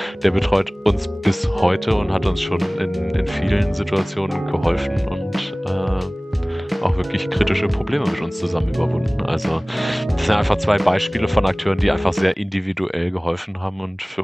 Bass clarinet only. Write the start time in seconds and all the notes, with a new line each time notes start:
0.21 E2
0.88 D#2
1.91 D#2
2.47 F#2
2.93 D#2
3.28 D2
3.61 E2
4.64 C#2
5.20 G#2
5.67 F#2
6.34 E2
7.37 F#2
7.93 A2
8.40 F#2
8.73 B2
9.06 C#3
10.09 E2
10.65 E2
11.12 D#2
11.79 C#2